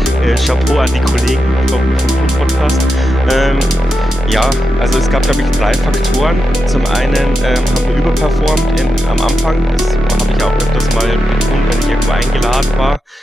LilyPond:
<<
  \new Staff \with { instrumentName = "Felt piano" } { \time 4/4 \key e \minor \tempo 4 = 148 g'4. a'4. g'4 | g'4 e'4. c'4. | g'4. a'4. g'4 | e'4 d'4. g'4. |
b'4. b'4. b'4 | g'4 e'4. e'4. | fis'4. a'4. fis'4 | e'4 d'4. fis'4. | }
  \new Staff \with { instrumentName = "Supersaw synth" } { \clef bass \time 4/4 \key e \minor << { <g c'>1~ | <g c'>1 | <g b>1~ | <g b>1~ |
<g b>1~ | <g b>1 | <fis a>1~ | <fis a>1 | } \\ { e1~ | e1~ | e1~ | e1~ |
e1~ | e1 | d1~ | d1 | } >> }
  \new Staff \with { instrumentName = "Wobble bass" } { \clef bass \time 4/4 \key e \minor c,1~ | c,1 | e,,1~ | e,,1~ |
e,,1~ | e,,1 | d,,1~ | d,,1 | }
  \new DrumStaff \with { instrumentName = "Drums" } \drummode { \time 4/4 hh8. hh16 hh8 hh8 hh8 hh16 hh16 hh4 | hh8. hh16 hh8 hh8 hh8 hh16 hh16 hh4 | hh8. hh16 hh8 hh8 hh8 hh16 hh16 hh4 | hh8. hh16 hh8 hh8 hh8 hh16 hh16 hh4 |
hh8. hh16 hh8 hh8 hh8 hh16 hh16 hh4 | hh8. hh16 hh8 hh8 hh8 hh16 hh16 hh4 | hh8. hh16 hh8 hh8 hh8 hh16 hh16 hh4 | hh8. hh16 hh8 hh8 hh8 hh16 hh16 hh4 | }
>>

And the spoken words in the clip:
äh, Chapeau an die Kollegen vom, vom Club-Podcast. Ähm, ja, also es gab, glaube ich, drei Faktoren. Zum einen ähm, haben wir überperformt in, am Anfang. Das habe ich ja auch öfters mal betont, wenn ich irgendwo eingeladen war.